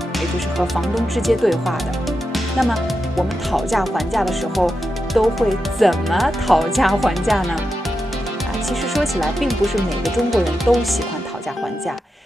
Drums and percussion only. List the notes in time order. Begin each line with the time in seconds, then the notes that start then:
0.01 closed hi-hat
0.15 snare, closed hi-hat
0.28 closed hi-hat
0.42 closed hi-hat
0.56 closed hi-hat
0.70 closed hi-hat
0.84 closed hi-hat
0.97 closed hi-hat
1.25 kick, closed hi-hat
1.39 closed hi-hat
1.52 closed hi-hat
1.66 closed hi-hat
1.80 closed hi-hat
1.93 closed hi-hat
2.07 closed hi-hat
2.21 closed hi-hat
2.35 snare, closed hi-hat
2.49 closed hi-hat
2.62 closed hi-hat
2.76 closed hi-hat
2.90 kick, closed hi-hat, high tom
3.04 closed hi-hat, high tom
3.17 closed hi-hat
3.31 mid tom
3.45 kick, closed hi-hat, mid tom
3.59 closed hi-hat
3.72 closed hi-hat
3.86 closed hi-hat, mid tom
4.00 kick, closed hi-hat
4.14 closed hi-hat
4.28 closed hi-hat, mid tom
4.41 closed hi-hat
4.55 kick, closed hi-hat, mid tom
4.69 closed hi-hat
4.83 closed hi-hat
4.96 closed hi-hat
5.10 kick, closed hi-hat
5.24 closed hi-hat
5.38 closed hi-hat, mid tom
5.51 closed hi-hat
5.65 kick, closed hi-hat, mid tom
5.79 closed hi-hat
5.93 closed hi-hat
6.06 closed hi-hat
6.20 kick, closed hi-hat
6.34 closed hi-hat
6.48 closed hi-hat, mid tom
6.61 closed hi-hat
6.75 kick, closed hi-hat, mid tom
6.89 closed hi-hat
7.03 closed hi-hat
7.16 closed hi-hat, mid tom
7.30 kick, closed hi-hat
7.44 closed hi-hat
7.58 closed hi-hat, mid tom
7.72 closed hi-hat
7.85 kick, closed hi-hat, mid tom
7.99 closed hi-hat
8.13 closed hi-hat, mid tom
8.27 closed hi-hat
8.40 kick, closed hi-hat, mid tom
8.54 closed hi-hat
8.68 closed hi-hat, mid tom
8.82 closed hi-hat
8.95 kick, closed hi-hat, mid tom
9.09 closed hi-hat
9.23 closed hi-hat, mid tom
9.37 closed hi-hat
9.50 kick, closed hi-hat, mid tom
9.64 closed hi-hat
9.78 closed hi-hat, mid tom
9.92 closed hi-hat
10.05 kick, closed hi-hat, mid tom
10.19 closed hi-hat, mid tom
10.33 closed hi-hat, mid tom
10.47 closed hi-hat, mid tom
10.60 kick, closed hi-hat, mid tom
10.74 closed hi-hat, mid tom
10.88 closed hi-hat, mid tom
11.02 closed hi-hat, mid tom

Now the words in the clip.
也就是和房东直接对话的，那么我们讨价还价的时候都会怎么讨价还价呢？啊，其实说起来，并不是每个中国人都喜欢讨价还价。